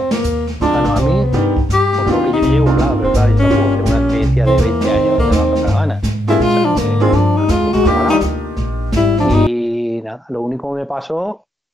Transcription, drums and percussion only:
0.11 snare medium
0.11 ride medium
0.24 hi-hat pedal medium
0.47 snare soft
0.60 brush sweep soft
0.60 kick soft
0.60 snare soft
0.73 snare soft
0.84 snare soft
0.96 kick soft
0.96 snare medium
0.96 hi-hat pedal medium
1.32 brush sweep soft
1.32 kick soft
1.32 snare soft
1.57 kick medium
1.69 kick soft
1.69 snare medium
1.69 hi-hat pedal medium
1.93 snare soft
2.06 brush sweep soft
2.06 kick soft
2.06 snare soft
2.42 kick soft
2.42 snare medium
2.42 hi-hat pedal soft
2.66 snare soft
2.78 brush sweep soft
2.78 kick soft
2.78 snare soft
3.14 kick soft
3.14 snare medium
3.14 hi-hat pedal medium
3.37 snare soft
3.49 brush sweep soft
3.49 kick soft
3.49 snare soft
3.86 kick soft
3.86 snare medium
3.86 hi-hat pedal medium
4.09 snare soft
4.21 brush sweep soft
4.21 kick soft
4.21 snare soft
4.58 kick soft
4.58 snare medium
4.58 hi-hat pedal medium
4.81 snare medium
4.81 ride medium
4.94 brush sweep soft
5.18 kick medium
5.31 kick soft
5.31 snare medium
5.31 hi-hat pedal medium
5.55 snare soft
5.66 brush sweep medium
5.66 kick soft
5.66 snare soft
6.03 kick soft
6.03 snare medium
6.03 hi-hat pedal medium
6.27 snare soft
6.40 brush sweep medium
6.40 kick soft
6.40 snare soft
6.76 kick soft
6.76 snare medium
6.76 hi-hat pedal soft
7.00 snare soft
7.12 brush sweep soft
7.12 kick soft
7.12 snare soft
7.48 kick soft
7.48 snare medium
7.48 hi-hat pedal medium
7.73 snare soft
7.85 brush sweep medium
7.85 kick soft
7.85 snare soft
8.08 snare medium
8.21 kick soft
8.21 snare medium
8.21 hi-hat pedal soft
8.57 brush sweep soft
8.57 kick soft
8.57 snare soft
8.92 kick soft
8.92 snare medium
8.92 hi-hat pedal medium
9.17 snare soft
9.29 brush sweep soft
9.29 kick soft
9.29 snare soft

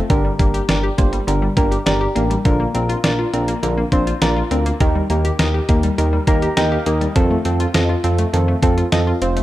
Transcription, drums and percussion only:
0.10 kick loud
0.10 closed hi-hat medium
0.39 kick medium
0.39 closed hi-hat medium
0.54 closed hi-hat medium
0.69 snare loud
0.69 closed hi-hat medium
0.98 kick medium
0.98 closed hi-hat medium
1.13 closed hi-hat medium
1.28 closed hi-hat medium
1.57 kick medium
1.57 closed hi-hat medium
1.72 closed hi-hat soft
1.87 snare loud
1.87 closed hi-hat medium
2.16 closed hi-hat medium
2.31 closed hi-hat soft
2.45 kick loud
2.45 closed hi-hat medium
2.75 closed hi-hat medium
2.90 closed hi-hat medium
3.04 snare loud
3.04 closed hi-hat medium
3.34 closed hi-hat medium
3.48 closed hi-hat medium
3.63 closed hi-hat medium
3.92 kick medium
3.92 closed hi-hat medium
4.07 closed hi-hat soft
4.22 snare loud
4.22 closed hi-hat medium
4.51 closed hi-hat medium
4.66 closed hi-hat soft
4.80 kick loud
4.80 closed hi-hat medium
5.10 closed hi-hat medium
5.25 closed hi-hat medium
5.39 snare loud
5.39 closed hi-hat medium
5.69 kick medium
5.69 closed hi-hat medium
5.83 closed hi-hat medium
5.98 closed hi-hat medium
6.27 kick medium
6.27 closed hi-hat medium
6.42 closed hi-hat soft
6.57 snare loud
6.57 closed hi-hat medium
6.86 closed hi-hat medium
7.01 closed hi-hat soft
7.16 kick loud
7.16 closed hi-hat medium
7.45 closed hi-hat medium
7.60 closed hi-hat medium
7.74 snare loud
7.74 closed hi-hat medium
8.04 closed hi-hat medium
8.18 closed hi-hat medium
8.34 closed hi-hat medium
8.63 kick medium
8.63 closed hi-hat medium
8.78 closed hi-hat soft
8.92 snare loud
8.92 closed hi-hat medium
9.22 closed hi-hat medium
9.37 closed hi-hat soft

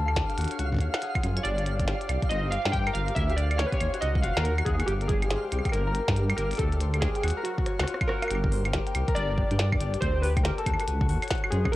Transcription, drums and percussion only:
0.08 claves medium
0.16 kick loud
0.16 snare loud
0.16 closed hi-hat medium
0.30 closed hi-hat soft
0.38 closed hi-hat medium
0.41 closed hi-hat medium
0.44 closed hi-hat medium
0.48 closed hi-hat soft
0.51 closed hi-hat medium
0.59 closed hi-hat medium
0.72 kick medium
0.74 kick medium
0.76 kick medium
0.79 kick medium
0.79 closed hi-hat medium
0.94 snare loud
0.94 closed hi-hat medium
0.94 claves soft
1.02 closed hi-hat medium
1.15 kick loud
1.15 closed hi-hat soft
1.15 claves medium
1.24 closed hi-hat medium
1.24 claves soft
1.37 closed hi-hat medium
1.37 claves medium
1.45 closed hi-hat medium
1.58 closed hi-hat soft
1.66 closed hi-hat medium
1.80 kick loud
1.80 closed hi-hat medium
1.88 snare loud
1.88 closed hi-hat medium
2.01 closed hi-hat soft
2.09 closed hi-hat medium
2.09 claves medium
2.22 kick loud
2.22 closed hi-hat soft
2.31 closed hi-hat medium
2.52 closed hi-hat medium
2.65 snare loud
2.65 closed hi-hat soft
2.73 kick loud
2.73 closed hi-hat medium
2.87 closed hi-hat soft
2.87 claves medium
2.95 closed hi-hat medium
3.08 closed hi-hat medium
3.16 kick loud
3.16 closed hi-hat medium
3.30 closed hi-hat soft
3.38 closed hi-hat medium
3.51 closed hi-hat medium
3.51 claves medium
3.59 snare loud
3.59 closed hi-hat medium
3.72 kick loud
3.72 closed hi-hat soft
3.81 closed hi-hat medium
3.81 claves medium
3.94 closed hi-hat soft
4.02 closed hi-hat medium
4.15 kick loud
4.24 closed hi-hat medium
4.37 snare loud
4.37 closed hi-hat medium
4.37 claves medium
4.45 closed hi-hat medium
4.58 closed hi-hat soft
4.58 claves medium
4.66 kick loud
4.66 closed hi-hat medium
4.80 closed hi-hat soft
4.80 claves medium
4.88 closed hi-hat medium
5.01 closed hi-hat soft
5.09 kick loud
5.09 closed hi-hat medium
5.22 closed hi-hat medium
5.22 claves medium
5.31 snare loud
5.31 closed hi-hat medium
5.52 closed hi-hat medium
5.52 claves soft
5.59 claves soft
5.65 kick loud
5.65 closed hi-hat soft
5.65 claves soft
5.69 claves soft
5.73 closed hi-hat medium
5.95 closed hi-hat medium
6.08 kick loud
6.08 snare loud
6.08 closed hi-hat medium
6.16 closed hi-hat medium
6.30 closed hi-hat soft
6.30 claves medium
6.38 closed hi-hat medium
6.51 closed hi-hat soft
6.53 closed hi-hat soft
6.55 closed hi-hat soft
6.57 closed hi-hat soft
6.59 kick loud
6.59 closed hi-hat medium
6.72 closed hi-hat soft
6.81 closed hi-hat medium
6.94 closed hi-hat medium
6.94 claves medium
7.02 kick loud
7.02 snare loud
7.02 closed hi-hat medium
7.15 closed hi-hat soft
7.23 closed hi-hat medium
7.23 claves medium
7.28 closed hi-hat medium
7.30 closed hi-hat medium
7.45 closed hi-hat medium
7.58 kick loud
7.66 cross-stick medium
7.66 closed hi-hat medium
7.79 snare loud
7.79 closed hi-hat medium
7.79 claves medium
7.83 cross-stick medium
7.88 closed hi-hat medium
7.94 cross-stick medium
8.01 kick loud
8.01 closed hi-hat soft
8.01 claves medium
8.09 cross-stick loud
8.22 cross-stick medium
8.22 closed hi-hat medium
8.22 claves medium
8.28 closed hi-hat medium
8.28 claves soft
8.35 claves soft
8.44 kick loud
8.52 open hi-hat medium
8.65 closed hi-hat medium
8.65 claves medium
8.73 kick loud
8.73 snare loud
8.73 closed hi-hat medium
8.87 closed hi-hat soft
8.95 closed hi-hat medium
8.95 claves medium
9.08 kick loud
9.08 closed hi-hat medium
9.16 closed hi-hat medium
9.38 kick loud
9.51 closed hi-hat medium
9.59 snare loud
9.59 closed hi-hat medium
9.72 kick loud
9.72 claves medium
9.81 closed hi-hat medium
9.94 closed hi-hat medium
10.02 kick loud
10.02 closed hi-hat medium
10.23 open hi-hat medium
10.37 kick loud
10.37 closed hi-hat medium
10.37 claves medium
10.45 snare loud
10.45 closed hi-hat medium
10.58 closed hi-hat soft
10.66 kick loud
10.66 closed hi-hat medium
10.66 claves medium
10.74 claves soft
10.80 closed hi-hat medium
10.80 claves soft
10.88 closed hi-hat medium
11.01 kick loud
11.09 open hi-hat medium
11.22 closed hi-hat medium
11.22 closed hi-hat soft
11.22 claves medium
11.28 snare loud
11.28 closed hi-hat soft
11.31 kick loud
11.31 closed hi-hat medium
11.35 closed hi-hat soft
11.38 closed hi-hat soft
11.44 claves medium
11.52 closed hi-hat medium
11.65 kick loud
11.65 claves medium

